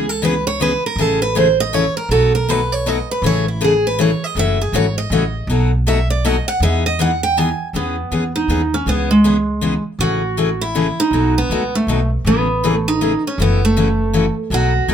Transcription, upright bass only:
Already playing: C#2
0.96 A1
2.09 B1
3.22 A1
4.35 F#1
4.72 G#1
5.10 A1
5.47 B1
6.60 E2
7.73 E2
8.11 E2
8.48 D#2
8.86 C#2
9.99 A1
11.11 B1
11.50 C#2
11.87 B1
12.25 A1
13.38 F#1
14.50 B1
14.88 C#2

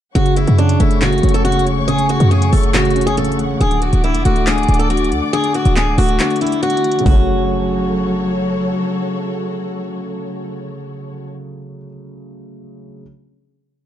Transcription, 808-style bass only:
0.15 F#1
0.48 F#2
0.80 F#1
1.23 F#1
2.20 F#2
2.53 F#1
3.61 D1
3.93 D1
4.15 E1
4.25 D1
4.69 D1
5.12 D2
5.66 D1
5.98 D1
7.06 F#1

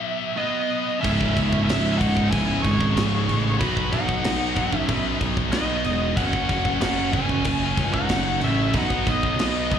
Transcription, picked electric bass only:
1.04 C#1
1.37 C#1
1.70 C#1
2.01 C#1
2.33 C#1
2.64 G#1
2.96 C#1
3.29 A1
3.61 B1
3.93 B1
4.25 B1
4.56 B1
4.89 B1
5.21 B1
5.52 B1
5.85 E1
6.17 F#1
6.49 F#1
6.81 F#1
7.13 F#1
7.45 F#1
7.78 C#2
8.09 F#1
8.41 A1
8.74 B1
9.08 B1
9.36 B1
9.72 B1

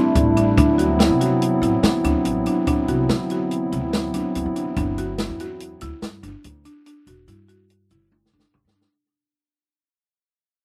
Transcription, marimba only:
Already playing: C4
0.37 D4
0.58 D4
0.78 F#4
0.99 E4
1.21 F#4
1.63 E4
2.05 D4
2.47 D4
2.68 D4
2.89 F#4
3.10 E4
3.31 F#4
3.72 E4
4.14 D4
4.56 D4
4.77 D4
4.98 F#4
5.20 E4
5.40 F#4
5.82 E4
6.23 D4
6.65 D4
6.86 D4
7.08 F#4
7.28 E4
7.48 F#4
7.91 E4
8.34 D4
8.76 D4

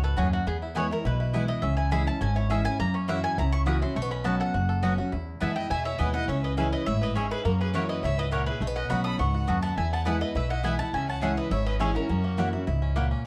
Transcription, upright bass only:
Already playing: C#2
0.17 D#2
0.46 E2
1.05 B1
1.63 C#2
2.21 G#1
2.79 F#2
3.38 C#2
3.95 B1
4.54 F#1
5.13 E2
5.41 F#2
5.70 E2
5.99 D#2
6.28 C#2
6.87 G#1
7.45 F#2
8.03 C#2
8.60 B1
8.90 B1
9.19 C#2
9.48 D#2
9.77 E2
10.35 B1
10.93 C#2
11.51 G#1
12.09 F#2
12.68 C#2

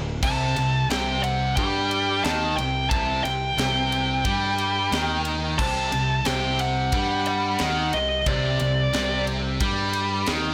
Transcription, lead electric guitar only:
0.23 A5
0.91 G5
1.23 F#5
1.56 G5
2.24 A5
2.57 G5
2.90 A5
3.24 G5
5.58 A5
6.27 G5
6.61 F#5
7.28 F#5
7.94 D#5
8.28 D5

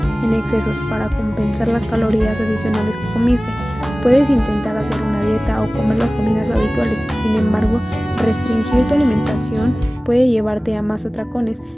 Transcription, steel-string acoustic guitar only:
0.02 C#3 G#3 C#4 F4 G#4
0.45 C#4 F4 G#4
0.71 C#4 F4 G#4
1.39 G#3 C#4 F4 G#4
1.66 G#3 C#4 F4 G#4
1.93 G#3 C#4 F4 G#4
2.20 F#2 C#3 F#3 A3 C#4 F#4
2.62 F#3 A3 C#4 F#4
3.01 F#3 A3 C#4 F#4
3.55 F#3 A3 C#4 F#4
3.83 F#3 A3 C#4 F#4
4.10 C#3 E3 B3 C#4 G#4
4.79 B3 C#4 G#4
5.19 E3 B3 C#4 G#4
5.73 E3 B3 C#4 G#4
6.01 E3 B3 C#4 G#4
6.43 B3 C#4 G#4
6.56 D3 F#3 B3 D4 F#4
6.97 B3 D4 F#4
7.37 F#3 B3 D4 F#4
7.91 F#3 B3 D4 F#4
8.18 F#3 B3 D4 F#4
8.61 B3 D4 F#4
8.74 D3 F#3 B3 D4 F#4
9.16 B3 D4 F#4
9.55 F#3 B3 D4 F#4

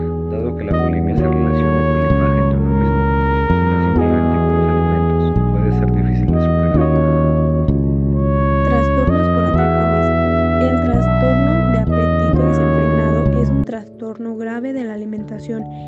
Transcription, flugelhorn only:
Already playing: G#4
0.72 D#5
1.20 C#5
2.59 A#4
3.98 G#4
6.31 D#5
6.77 C#5
8.15 C#5
9.10 D#5
9.56 E5
10.95 E5
11.89 D#5
12.35 C#5

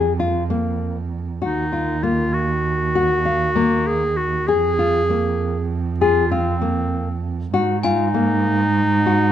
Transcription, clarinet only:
1.41 D#4
2.03 F4
2.33 F#4
3.87 G#4
4.17 F#4
4.47 G#4
5.99 F4
6.31 C4
7.53 D#4

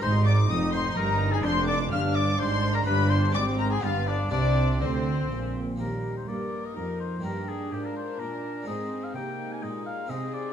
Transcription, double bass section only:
0.03 G#1
0.50 F1
0.97 G1
1.45 F1
1.92 G1
2.39 G#1
2.87 G1
3.35 G#1
3.83 G1
4.32 C2
4.81 D2
5.31 A#1

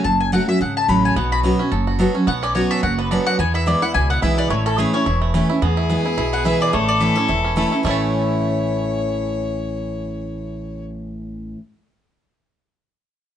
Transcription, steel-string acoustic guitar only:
0.04 F#2
0.32 F#3 A3 C#4 F#4
0.48 C#4 F#4
0.61 C#3
0.88 F#3 A3 C#4 F#4
1.16 B2
1.43 F#3 B3 C#4 F#4
1.59 C#4 F#4
1.72 F#2
1.99 F#3 B3 C#4 F#4
2.14 C#4 F#4
2.27 B2
2.55 F#3 B3 C#4 F#4
2.83 F#2
3.11 F#3 B3 C#4 F#4
3.39 E2
3.66 E3 G#3 B3 E4
3.82 B3 E4
3.95 B2
4.22 E3 G#3 B3 E4
4.50 A2
4.78 E3 A3 C#4 E4
4.93 C#4 E4
5.06 E2
5.34 E3 A3 C#4 E4
5.49 C#4 E4
5.62 E2
5.89 E3 G#3 B3 E4
6.05 B3 E4
6.18 B2
6.44 E3 G#3 B3 E4
6.73 A2
7.00 E3 A3 C#4 E4
7.16 C#4 E4
7.28 E2
7.56 E3 A3 C#4 E4
7.71 C#4 E4
7.83 A2 E3 A3 C#4 E4

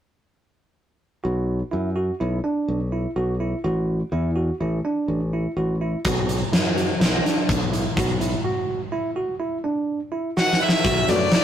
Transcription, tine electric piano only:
1.24 F#4
1.71 E4
1.96 F#4
2.20 E4
2.44 D4
2.92 E4
3.16 F#4
3.40 E4
3.64 F#4
4.12 E4
4.36 F#4
4.60 E4
4.85 D4
5.33 E4
5.57 F#4
5.81 E4
6.05 F#4
6.52 E4
6.76 F#4
7.00 E4
7.24 D4
7.72 E4
7.97 F#4
8.20 E4
8.44 F#4
8.92 E4
9.16 F#4
9.40 E4
9.64 D4
10.12 E4
10.37 F#4
10.60 E4
10.84 F#4
11.34 E4

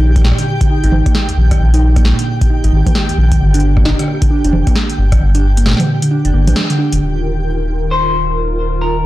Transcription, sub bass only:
Already playing: A#1
0.84 G#1
0.92 G#1
1.37 A#1
1.60 A#1
2.64 G#1
2.73 G#1
3.18 A#1
3.40 G1
4.44 F1
4.53 F1
4.98 G1
5.21 G1
6.25 F1
6.33 G1
6.47 A#1
6.93 F1
7.01 D#1

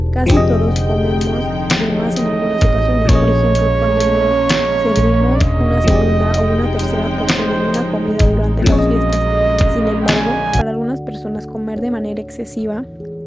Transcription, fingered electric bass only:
Already playing: E1
0.31 F1
2.63 A1
3.10 A#1
4.97 A#1
5.42 E1
5.89 F1
8.21 A1
8.68 A#1
10.55 A#1

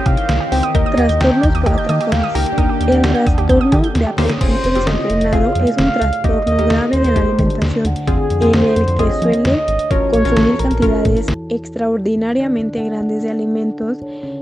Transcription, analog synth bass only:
0.06 C3
0.29 C2
0.52 C#2
0.75 D#2
0.98 D#2
1.09 D#2
1.21 D#2
1.43 D#2
1.55 D#2
1.66 D#2
1.89 D#3
2.12 D#2
2.35 C#2
2.58 D#2
2.81 D#2
2.92 D#2
3.04 D#2
3.27 D#2
3.38 D#2
3.49 D#2
3.72 D#3
3.95 D#2
4.18 D#2
4.41 F1
4.64 F1
4.75 F1
4.87 F1
5.10 F1
5.21 F1
5.33 F1
5.55 F2
5.79 F1
6.01 C#2
6.24 D#2
6.47 D#2
6.59 D#2
6.70 D#2
6.93 D#2
7.04 D#2
7.16 D#2
7.39 D#3
7.62 D#2
7.85 D#2
8.07 F2
8.31 F2
8.42 F2
8.53 F2
8.76 F2
8.88 F2
8.99 F2
9.22 F3
9.45 F2
9.68 G#1
9.91 A#1
10.14 A#1
10.25 A#1
10.37 A#1
10.60 A#1
10.71 A#1
10.82 A#1
11.05 A#2
11.28 A#1

